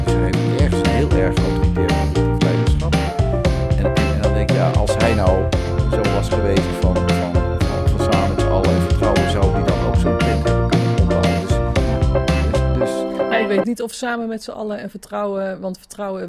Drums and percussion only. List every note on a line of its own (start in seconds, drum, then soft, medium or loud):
0.08 closed hi-hat medium
0.33 snare loud
0.33 closed hi-hat medium
0.33 tambourine medium
0.47 snare soft
0.59 kick medium
0.59 closed hi-hat medium
0.72 closed hi-hat soft
0.85 snare loud
0.85 closed hi-hat loud
0.85 tambourine medium
1.11 kick medium
1.11 closed hi-hat medium
1.37 kick loud
1.37 snare loud
1.37 closed hi-hat medium
1.37 tambourine medium
1.63 kick medium
1.63 closed hi-hat medium
1.89 snare medium
1.89 closed hi-hat medium
1.89 tambourine medium
2.15 closed hi-hat medium
2.41 snare loud
2.41 closed hi-hat medium
2.41 tambourine medium
2.55 snare soft
2.67 kick medium
2.67 closed hi-hat medium
2.80 closed hi-hat soft
2.93 snare loud
2.93 closed hi-hat loud
2.93 tambourine medium
3.19 kick medium
3.19 closed hi-hat medium
3.45 kick loud
3.45 snare loud
3.45 closed hi-hat medium
3.45 tambourine medium
3.70 kick medium
3.70 closed hi-hat medium
3.97 snare medium
3.97 closed hi-hat medium
3.97 tambourine medium
4.23 closed hi-hat medium
4.49 snare loud
4.49 closed hi-hat medium
4.49 tambourine medium
4.62 snare soft
4.74 kick medium
4.74 closed hi-hat medium
4.88 closed hi-hat medium
5.00 snare loud
5.00 closed hi-hat loud
5.00 tambourine medium
5.27 kick medium
5.27 closed hi-hat medium
5.52 kick loud
5.52 snare loud
5.52 closed hi-hat medium
5.52 tambourine medium
5.78 kick medium
5.78 closed hi-hat medium
6.04 snare medium
6.04 closed hi-hat medium
6.04 tambourine medium
6.31 closed hi-hat medium
6.56 snare loud
6.56 closed hi-hat medium
6.56 tambourine medium
6.70 snare soft
6.82 kick medium
6.82 closed hi-hat medium
6.96 closed hi-hat soft
7.09 snare loud
7.09 closed hi-hat medium
7.09 tambourine medium
7.34 kick medium
7.34 closed hi-hat medium
7.61 kick loud
7.61 snare loud
7.61 closed hi-hat medium
7.61 tambourine medium
7.86 kick medium
7.86 closed hi-hat medium
8.12 snare medium
8.12 closed hi-hat medium
8.12 tambourine medium
8.39 closed hi-hat medium
8.64 snare loud
8.64 closed hi-hat medium
8.64 tambourine medium
8.78 snare soft
8.90 kick medium
8.90 closed hi-hat medium
9.03 closed hi-hat medium
9.16 snare loud
9.16 closed hi-hat loud
9.16 tambourine medium
9.42 kick medium
9.42 closed hi-hat medium
9.68 kick loud
9.68 snare loud
9.68 closed hi-hat medium
9.68 tambourine medium
9.94 kick medium
9.94 closed hi-hat medium
10.20 snare medium
10.20 closed hi-hat medium
10.20 tambourine medium
10.47 closed hi-hat medium
10.72 snare loud
10.72 closed hi-hat medium
10.72 tambourine medium
10.86 snare soft
10.98 kick medium
10.98 closed hi-hat medium
11.11 closed hi-hat medium
11.23 snare loud
11.23 closed hi-hat loud
11.23 tambourine medium
11.50 kick medium
11.50 closed hi-hat medium
11.76 kick loud
11.76 snare loud
11.76 closed hi-hat medium
11.76 tambourine medium
12.02 kick medium
12.02 closed hi-hat medium
12.28 snare medium
12.28 closed hi-hat medium
12.28 tambourine medium
12.55 closed hi-hat medium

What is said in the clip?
Dus hij heeft ergens een heel erg autoritair directief leiderschap. En, en, en dan denk ik, ja, als hij nou zo was geweest van, van, van, van samen met z'n allen en vertrouwen, zou die dan ook zo'n tent hebben kunnen opbouwen. Dus, Ja. dus, dus Ja, ik weet niet of samen met z'n allen en vertrouwen, want vertrouwen